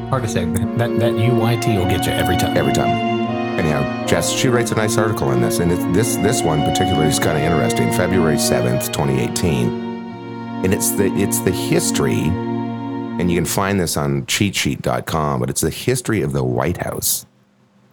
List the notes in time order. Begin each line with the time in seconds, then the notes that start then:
Already playing: A#1 A#2 F#4
0.23 A#2 A#3 F4
0.64 G#3 C#5
1.03 A#3 F4
1.41 C4 F5
1.78 C#4 D#4 F#5
2.17 C#4
2.55 A3 F4 F5
3.28 C4 F#4 D#5
4.04 C4 D#4 F4 C5
4.42 A3 F4
4.80 A#2 A#3 F4
5.22 C#5
5.59 C#4 D#4 F4
5.99 C4 C#4 F5
6.40 A#3 C#4 F#5
6.82 G#3
7.23 A#3 D#4 A#4 F5
7.67 F4
8.10 F#4 D#5
8.57 G#4
9.05 F#3 F#4 A#4
10.10 A#2 A#3 C#4 F4 A#4